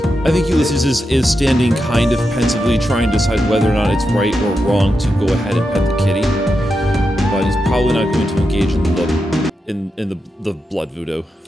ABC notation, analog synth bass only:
X:1
M:4/4
L:1/16
Q:1/4=126
K:Bb
V:1 name="Analog synth bass" clef=bass
E,, z E, z E,, z E,, z2 E,, E,, z E,, z E, z | B,,, z B,, z B,,, z B,,, z2 B,,, B,,, z B,,, z B,, z | B,,, z B,, z B,,, z B,,, z2 B,,, B,,, z B,,, z B,, z | G,,, z G,, z G,,, z G,,, z2 G,,, G,,, z G,,, z G,, z |
E,, z E, z E,, z E,, z2 E,, E,, z E,, z E, z |]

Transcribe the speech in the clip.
I think Ulysses is, is standing kind of pensively trying to decide whether or not it's right or wrong to go ahead and pet the kitty. But he's probably not going to engage in the in, in the, the blood voodoo.